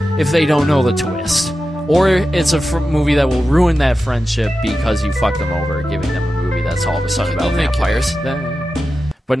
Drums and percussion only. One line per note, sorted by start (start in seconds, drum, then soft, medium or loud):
0.58 kick soft
0.58 snare medium
0.58 hi-hat pedal medium
0.58 ride medium
1.03 ride soft
1.26 kick soft
1.26 ride medium
1.94 kick soft
1.94 snare medium
1.94 hi-hat pedal medium
1.94 ride medium
2.40 snare soft
2.40 ride soft
2.62 kick soft
2.62 ride medium
3.31 kick soft
3.31 snare medium
3.31 hi-hat pedal medium
3.31 ride medium
3.76 ride soft
3.99 kick soft
3.99 ride medium
4.44 ride soft
4.67 kick soft
4.67 snare medium
4.67 hi-hat pedal medium
4.67 ride medium
5.12 ride soft
5.35 kick soft
5.35 ride medium
6.03 kick soft
6.03 snare medium
6.03 hi-hat pedal medium
6.03 ride medium
6.71 kick soft
6.71 ride medium
6.94 snare soft
7.17 snare soft
7.39 kick soft
7.39 snare medium
7.39 hi-hat pedal medium
7.39 ride medium
7.84 ride medium
8.08 kick soft
8.75 kick soft
8.75 snare medium
8.75 hi-hat pedal medium
8.75 ride medium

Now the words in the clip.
if they don't know the twist. Or it's a fr- movie that will ruin that friendship because you fuck them over, giving them a movie that's all of a sudden about vampires. Then- But